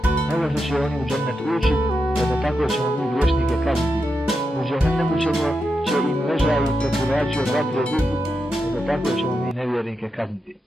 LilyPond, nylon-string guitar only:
\new Staff \with { instrumentName = "Nylon-string guitar" } { \time 3/4 \key a \major \tempo 4 = 113 << { fis'16 a'16 a'4 a'8 a'8 a'8 | cis'8 cis'4 cis'8 cis'8 cis'8 | cis'8 cis'4 a'4. | e'8 a16 b16 r8 e'4. |
<e cis' e' a'>8 cis'16 e'8. fis'16 a'16 e'8 fis'16 a'16 | r8 e'4. a8 a8 | } \\ { <d a>4 a4 a,4 | cis4 e4 cis4 | cis4 e4 cis8 d8 | e4 b4 fis8 gis8 |
a,4 e4 a,4 | fis,4. fis4. | } >> }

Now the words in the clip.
nego što će oni u džennet ući, eto tako ćemo mi griješnike kazniti. U džehennemu ćemo, će im ležaji i prekrivači od vatre biti, eto tako ćemo mi nevjernike kazniti.